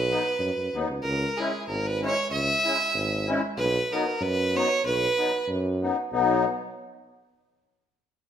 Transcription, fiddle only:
0.00 0.74 B4 loud
1.03 1.39 A#4 medium
1.37 1.67 G#4 medium
1.68 1.88 A#4 medium
1.87 2.03 B4 medium
2.06 2.31 C#5 loud
2.32 3.25 E5 loud
3.58 3.94 B4 loud
3.93 4.24 A#4 medium
4.22 4.58 B4 loud
4.57 4.85 C#5 loud
4.86 5.45 B4 loud

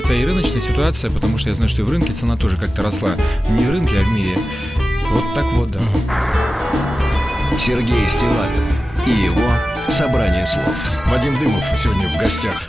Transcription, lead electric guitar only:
0.05 0.59 G#4 medium
0.59 0.79 F#4 medium
3.87 3.99 G4 medium
4.00 4.75 B4 medium
4.80 5.03 G4 medium
5.05 5.17 E4 medium
5.19 5.56 E4 medium
7.00 7.13 G4 medium
7.15 7.90 B4 medium
7.94 8.18 G4 loud
8.19 8.33 E4 medium
8.33 8.70 D4 loud
8.99 9.11 G4 medium
9.12 9.36 B4 medium
9.37 9.74 D5 medium
9.77 9.89 G5 medium
9.91 10.66 E5 loud
11.08 11.20 E5 loud
11.22 11.35 A4 medium
11.35 11.46 B4 medium
11.49 11.60 G5 medium
11.62 11.73 E5 medium
11.74 11.87 A4 medium
11.87 11.99 B4 medium
12.00 12.14 G5 medium
12.14 12.25 E5 medium
12.27 12.38 A4 medium
12.39 12.51 B4 medium
12.51 12.59 G5 medium

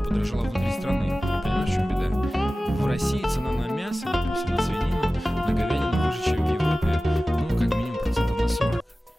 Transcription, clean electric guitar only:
0.00 0.29 G#4 medium
0.55 1.19 C#4 medium
1.23 1.45 F4 medium
1.45 2.34 F#4 medium
2.34 3.20 G#4 loud
3.24 3.87 A4 medium
4.06 4.13 F#4 medium
4.14 4.58 F4 loud
4.59 5.02 A4 loud
5.03 5.09 A4 loud
5.26 5.69 F4 medium
5.70 5.92 F4 medium
5.93 6.56 F#4 loud
6.60 7.45 F4 medium
7.72 8.16 C5 loud
8.16 8.61 A#4 loud
8.61 8.80 C#5 loud

